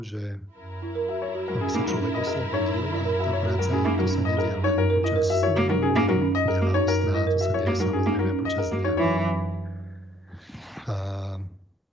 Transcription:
0.56 F#2 E4 A#4
0.82 E4
0.95 A#4
1.09 F#4 E5
1.22 C#5
1.35 F#4
1.48 F#3 A#4
1.61 C#4 G#4
1.74 A#3 D#4
1.88 F#3 A#4
2.00 C#4
2.14 D#5
2.27 G#4 A#4
2.53 D#4 C#5
2.92 E4
3.05 A#4
3.19 F#4 E5
3.33 C#5
3.45 F#4
3.59 F#3 A#4
3.71 C#4 G#4
3.84 A#3 D#4
3.98 F#3 A#4
4.11 C#4
4.25 D#5
4.37 G#4 A#4
4.64 D#4 C#5
4.78 A#4
4.90 A#4
5.03 E4 D#5
5.16 A#4
5.29 F#4 E5
5.42 E4 C#5
5.56 A#3 F#4
5.69 F#3 D#4 A#4
5.82 C#4 G#4
5.95 A#3 D#4
6.09 F#3 A#4
6.21 C#4
6.35 D#5
6.48 G#4 A#4
6.61 A#3 F#4
6.74 D#4 C#5
6.88 A#4
7.00 A#4
7.14 E4 D#5
7.27 A#4
7.40 F#4 E5
7.54 E4 C#5
7.66 A#3 F#4
7.79 F#3 D#4 A#4
7.93 C#4 G#4
8.06 A#3 D#4
8.19 F#3 A#4
8.32 C#4
8.45 D#5
8.58 G#4 A#4
8.71 A#3 F#4
8.84 D#4 C#5
8.97 F#2 E3 E4 C#5

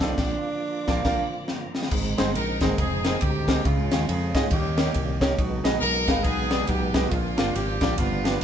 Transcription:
Already playing: D#3 A3 C4 F4 D#5 F5 A5 C6
0.00 B1 C4 D4 D#4 F4 A4, kick, snare, closed hi-hat
0.16 A#1 F3 A#3 F4 D5 A#5 D6, kick, snare, crash
0.21 D3
0.88 A#1 A#3 D4 F4 A#4, kick, snare
1.05 A#1 A#3 D4 F4 A#4, kick, snare, crash
1.47 A#5, snare
1.74 D#5, snare
1.83 snare
1.91 G#1 G#2 G#3 C4 D#4, kick, crash
2.18 G1 G#3 C4 D#4 G#4 C5, snare, ride bell
2.35 A#1 D#4 A#4, ride bell
2.61 G#1 G#3 C4 D#4 G#4 C5, kick, snare, ride bell
2.78 F1 C4 D#4 G#4, kick, ride bell
3.04 G#3 C4 D#4 G#4 A#4, snare, ride bell
3.21 D2 C4 D#4 G4, kick, ride bell
3.47 G#3 C4 D#4 G#4 A#4, kick, snare, ride bell
3.65 C#2 C#3 G#3 C#4 E4 F4, kick, ride bell
3.72 F4
3.91 D#2 G#3 C#4 F4 G#4 C#5, snare, ride bell
4.08 F2 C#4 F4 G#4, ride bell
4.34 G#2 G#3 C#4 F4 G#4 D#5, kick, snare, ride bell
4.51 D#2 D#3 G3 A#3 C#4 G4, kick, ride bell
4.77 C#4 D#4 G4 A#4 C#5, snare, ride bell
4.94 C2, kick, ride bell
5.21 C#4 D#4 G4 A#4 C#5, kick, snare, ride bell
5.38 B1 B2 G#3 B3 D4, kick, ride bell
5.44 D#4
5.64 A#1 B3 D#4 G#4 B4 D#5, snare, ride bell
5.81 B1 D#4 A#4, ride bell
6.08 G#1 B3 D#4 G#4 B4 F5, kick, snare, ride bell
6.24 B1 B3 D#4 G#4, kick, ride bell
6.50 B3 D#4 G#4 B4 D5, snare, ride bell
6.67 B1 B3 D#4 G4, kick, ride bell
6.94 B3 D#4 G#4 B4 D#5, kick, snare, ride bell
7.09 A#1 A#2 F3 A#3 D4 F4, kick, ride bell
7.37 G1 A#3 D4 F4 A#4 D5, snare, ride bell
7.55 G#1 A#3 D4 G4, ride bell
7.81 A#1 A#3 D4 F4 A#4 D5, kick, snare, ride bell
7.98 G1 G2 F3 G3 B3 D4 F4 F#4, kick, ride bell
8.04 G4
8.24 B3 D4 F4 G4 B4, snare, ride bell

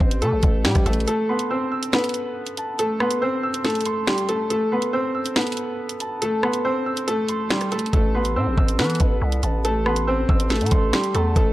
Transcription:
Already playing: C4 C5
0.00 A1, kick
0.11 closed hi-hat
0.22 C3 A3 A4, closed hi-hat
0.33 A1
0.43 A1, kick, closed hi-hat
0.65 A2 G3 G4, finger snap, snare
0.75 A1, kick, cross-stick, closed hi-hat
0.86 A1 A3 A4, closed hi-hat
0.93 closed hi-hat
1.00 closed hi-hat
1.07 A3 A4, closed hi-hat
1.29 B3 B4 C6
1.39 closed hi-hat
1.50 C4 C5 E6
1.72 E6
1.83 closed hi-hat
1.93 B3 A4 B4, finger snap, snare, closed hi-hat
1.99 closed hi-hat
2.04 closed hi-hat
2.09 closed hi-hat
2.14 closed hi-hat
2.46 closed hi-hat
2.57 A5, closed hi-hat
2.79 A3 A4, closed hi-hat
3.00 B3 B4 C6, cross-stick
3.11 closed hi-hat
3.22 C4 C5 E6
3.43 E6
3.54 closed hi-hat
3.65 A3 A4, snare, closed hi-hat
3.70 closed hi-hat
3.75 closed hi-hat
3.81 closed hi-hat
3.85 C6, closed hi-hat
4.07 G3 G4 C6, finger snap, snare
4.18 closed hi-hat
4.29 A3 A4 A5, closed hi-hat
4.50 A3 A4, closed hi-hat
4.72 B3 B4 C6
4.82 closed hi-hat
4.93 C4 C5 E6
5.15 E6
5.26 closed hi-hat
5.36 B3 A4 B4, finger snap, snare, closed hi-hat
5.41 closed hi-hat
5.47 closed hi-hat
5.52 closed hi-hat
5.57 closed hi-hat
5.89 closed hi-hat
6.00 A5, closed hi-hat
6.22 A3 A4, closed hi-hat
6.43 B3 B4 C6, cross-stick
6.53 closed hi-hat
6.65 C4 C5 E6
6.86 E6
6.97 closed hi-hat
7.08 A3 A4, closed hi-hat
7.28 C6, closed hi-hat
7.50 G3 G4 C6, finger snap, snare
7.61 cross-stick, closed hi-hat
7.72 A3 A4 A5, closed hi-hat
7.79 closed hi-hat
7.86 closed hi-hat
7.93 A1 A3 A4, kick, closed hi-hat
8.14 B3 B4 C6
8.25 closed hi-hat
8.36 A2 C4 C5 E6
8.47 A1
8.58 A1 E6, kick
8.68 closed hi-hat
8.79 E3 B3 A4 B4, finger snap, snare, closed hi-hat
8.84 closed hi-hat
8.90 closed hi-hat
8.95 closed hi-hat
9.00 A1, kick, closed hi-hat
9.22 C2
9.32 closed hi-hat
9.43 A1 A5, closed hi-hat
9.65 A3 A4, closed hi-hat
9.86 B3 B4 C6, cross-stick
9.96 closed hi-hat
10.07 C4 C5 E6
10.29 A1 E6, kick
10.40 closed hi-hat
10.50 A3 A4, snare, closed hi-hat
10.56 closed hi-hat
10.61 A2, closed hi-hat
10.66 closed hi-hat
10.71 A1 C6, kick, closed hi-hat
10.93 G3 G4 C6, finger snap, snare
11.04 closed hi-hat
11.15 E2 A3 A4 A5, closed hi-hat
11.36 A1 A3 A4, kick, closed hi-hat

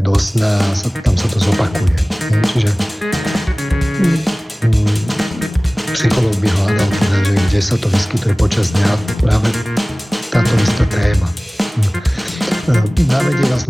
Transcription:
0.15 kick, closed hi-hat
0.27 closed hi-hat
0.38 closed hi-hat, open hi-hat
0.50 closed hi-hat
0.60 snare, closed hi-hat
0.73 closed hi-hat
0.83 closed hi-hat
0.95 D#3, closed hi-hat
1.06 kick, closed hi-hat
1.18 snare
1.29 closed hi-hat, high conga
1.41 snare, closed hi-hat
1.52 D#3, snare, closed hi-hat
1.64 closed hi-hat, high conga
1.75 D#3, closed hi-hat, high conga
1.87 kick, closed hi-hat
1.97 kick, closed hi-hat
2.10 snare
2.21 D#3, closed hi-hat
2.33 D#3, closed hi-hat
2.44 snare, closed hi-hat
2.56 closed hi-hat, low conga
2.67 closed hi-hat
2.79 snare, closed hi-hat
2.89 closed hi-hat
3.01 G#3, closed hi-hat
3.12 D#3, snare, closed hi-hat, low conga
3.24 D#3, snare, closed hi-hat, high conga
3.35 D#3, snare, closed hi-hat, low conga
3.47 F#3, kick
3.58 C#3, closed hi-hat
3.70 C#3, kick, closed hi-hat, high conga
3.81 kick, closed hi-hat
3.94 closed hi-hat
4.04 closed hi-hat, open hi-hat
4.16 closed hi-hat
4.27 snare, closed hi-hat
4.39 closed hi-hat
4.50 closed hi-hat
4.62 D#3, closed hi-hat
4.73 kick, closed hi-hat
4.86 snare
4.96 closed hi-hat, high conga
5.08 snare, closed hi-hat
5.19 D#3, snare, closed hi-hat
5.31 closed hi-hat, high conga
5.41 D#3, closed hi-hat, high conga
5.54 kick, closed hi-hat
5.64 kick, closed hi-hat
5.77 snare
5.87 D#3, closed hi-hat
5.99 D#3, closed hi-hat
6.10 snare, closed hi-hat
6.23 closed hi-hat, low conga
6.32 closed hi-hat
6.45 snare, closed hi-hat
6.56 closed hi-hat
6.68 G#3, closed hi-hat
6.79 F#3, snare, closed hi-hat, low conga
6.91 D#3, snare, closed hi-hat, high conga
7.01 G#3, snare, closed hi-hat, low conga
7.14 A#3
7.25 C#4, closed hi-hat
7.36 F#3, snare, closed hi-hat, high conga
7.48 kick, closed hi-hat
7.60 closed hi-hat
7.71 closed hi-hat, open hi-hat
7.83 closed hi-hat
7.93 snare, closed hi-hat
8.06 closed hi-hat
8.17 closed hi-hat
8.28 A#2, closed hi-hat
8.39 kick, closed hi-hat
8.51 snare
8.62 closed hi-hat, high conga
8.74 snare, closed hi-hat
8.85 A#2, snare, closed hi-hat
8.98 closed hi-hat, high conga
9.08 A#2, closed hi-hat, high conga
9.19 kick, closed hi-hat
9.30 kick, closed hi-hat
9.43 snare
9.54 A#2, closed hi-hat
9.66 A#2, closed hi-hat
9.77 snare, closed hi-hat
9.89 closed hi-hat, low conga
9.99 closed hi-hat
10.12 snare, closed hi-hat
10.22 closed hi-hat
10.34 F3, closed hi-hat
10.45 A#2, snare, closed hi-hat, low conga
10.56 A#2, snare, closed hi-hat, high conga
10.67 A#2, snare, closed hi-hat, low conga
10.80 D#3, kick
10.90 G#2, closed hi-hat
11.02 G#2, kick, closed hi-hat, high conga
11.14 kick, closed hi-hat
11.26 closed hi-hat
11.37 closed hi-hat, open hi-hat
11.49 closed hi-hat
11.60 snare, closed hi-hat
11.72 closed hi-hat
11.83 closed hi-hat
11.94 F3, closed hi-hat
12.05 kick, closed hi-hat
12.18 snare
12.28 closed hi-hat, high conga
12.41 snare, closed hi-hat
12.51 F3, snare, closed hi-hat
12.63 closed hi-hat, high conga
12.74 F3, closed hi-hat, high conga
12.86 closed hi-hat
12.97 kick, closed hi-hat
13.09 snare, closed hi-hat
13.20 F3, closed hi-hat
13.32 F3, closed hi-hat
13.43 snare, closed hi-hat
13.54 closed hi-hat, low conga

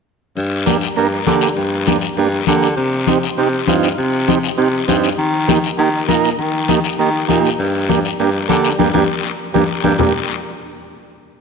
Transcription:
0.37 G2, high conga, long guiro
0.66 A#3 D4 G4, high conga, short guiro
0.81 short guiro
0.96 G2 A#3 D4 A#4, high conga, long guiro
1.27 D3 A#3 D4 G4, high conga, short guiro
1.41 short guiro
1.56 G2, high conga, long guiro
1.87 A#3 D4 G4, high conga, short guiro
2.01 short guiro
2.17 G2 A#3 D4 G4, high conga, long guiro
2.47 D3 A#3 D4 G4, high conga, short guiro
2.62 short guiro
2.76 C3, high conga, long guiro
3.07 C4 D#4 G4, high conga, short guiro
3.23 short guiro
3.37 C3 C4 D#4 G4, high conga, long guiro
3.67 G2 C4 D#4 F4, high conga, short guiro
3.83 short guiro
3.98 C3, high conga, long guiro
4.28 C4 D#4 G4, high conga, short guiro
4.43 short guiro
4.57 C3 C4 D#4 G4, high conga, long guiro
4.88 G2 C4 D#4 G4, high conga, short guiro
5.03 short guiro
5.18 D#3, high conga, long guiro
5.48 A#3 D#4 G4, high conga, short guiro
5.64 short guiro
5.78 D#3 A#3 D#4 G4, high conga, long guiro
6.08 A#2 A#3 D#4 A#4, high conga, short guiro
6.24 short guiro
6.38 D#3, high conga, long guiro
6.69 A#3 D#4 G4, high conga, short guiro
6.84 short guiro
6.99 D#3 A#3 D#4 G4, high conga, long guiro
7.28 A#2 A#3 D#4 G4, high conga, short guiro
7.45 short guiro
7.59 G2, high conga, long guiro
7.89 A#3 D4 G4, high conga, short guiro
8.05 short guiro
8.19 G2 A#3 D4 G4, high conga, long guiro
8.49 D3 A#3 D4 G4, high conga, short guiro
8.64 short guiro
8.79 G2 A#3 D4 G4, high conga, long guiro
8.94 G2 A#3 D4 G4, high conga, long guiro
9.54 G2 A#3 D4 G4, high conga, long guiro
9.84 G2 A#3 D4 G4, high conga, long guiro
9.99 G2 A#3 D4 G4, low conga, long guiro

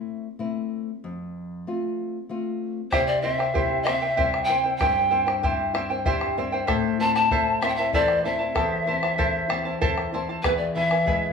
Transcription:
Already playing: A3 C4 E4
0.39 A3 C4 E4
1.04 F2
1.67 A3 C4 F4
2.29 A3 C4 F4
2.92 C3 E4 G4 C5 E5 G5, bombo rim, bombo low
3.07 D5
3.21 E4 C5 E5 G5
3.26 C4
3.38 E4 C5 G5, bombo rim
3.54 E4 G4 C5 E5 G5, bombo rim, bombo low
3.58 E4
3.83 E4 C5 E5 G5, bombo rim
3.89 C4
4.02 E4 C5 G5
4.17 G3 E4 G4 C5 E5 G5, bombo low
4.34 bombo rim
4.44 G5
4.49 C4 E4 C5 E5 G5, bombo rim
4.64 E4 C5 G5
4.76 G4 G5
4.81 G2 E4 C5 E5 G5, bombo rim, bombo low
5.10 C4 E4 C5 E5 G5
5.27 E4 C5 G5, bombo rim
5.43 E4 G4 C5 E5 G5, bombo rim, bombo low
5.74 C4 E4 C5 E5 G5, bombo rim
5.90 E4 C5 G5
6.05 G3 E4 G4 C5 E5 G5, bombo low
6.21 bombo rim
6.37 C4 E4 C5 E5 G5, bombo rim
6.52 E4 C5 G5
6.67 A2 E4 A4 C5 E5 A5, bombo rim, bombo low
7.00 C4 E4 C5 E5 A5
7.15 E4 C5 A5, bombo rim
7.31 E4 A4 C5 E5 A5, bombo rim, bombo low
7.61 C4 E4 C5 E5 A5, bombo rim
7.68 G5
7.76 C5 E5 A5
7.80 E4
7.93 E3 E4 A4 C5 D5 E5 A5, bombo low
8.08 bombo rim
8.24 C4 E4 C5 E5 A5, bombo rim
8.39 E4 C5 A5
8.55 E2 E4 A4 C5 E5 A5, bombo rim, bombo low
8.72 bombo rim
8.87 C4 E4 C5 E5 A5
9.03 E4 C5 A5, bombo rim
9.18 E4 A4 C5 E5 A5, bombo rim, bombo low
9.49 C4 E4 C5 E5 A5, bombo rim
9.65 E4 C5 A5
9.81 E3 E4 A4 C5 E5 A5, bombo rim, bombo low
9.98 bombo rim
10.13 C4 E4 C5 E5 A5
10.29 E4 C5 A5, bombo rim
10.43 E2 E4 G#4 B4 E5 G#5, bombo rim, bombo low
10.57 D5
10.74 E3 E4 B4 E5 G#5
10.91 E4 B4 G#5, bombo rim
11.06 G#3 E4 G#4 B4 E5 G#5, bombo rim, bombo low

